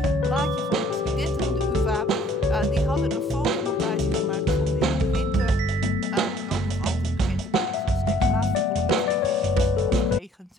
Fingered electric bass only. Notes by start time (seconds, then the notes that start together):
0.04 D2
1.05 C#2
1.39 B1
1.75 C#2
2.43 C#2
2.77 D2
3.30 B1
3.79 muted fingered electric bass stroke
3.99 C#2
4.47 D2
4.81 D2
5.01 C2
5.34 F#1
5.49 G1
6.51 F#1
6.85 E1
7.19 F#1
7.88 F#1
8.21 G1
8.75 E1
9.24 muted fingered electric bass stroke
9.43 F#1
9.92 muted fingered electric bass stroke
10.11 G1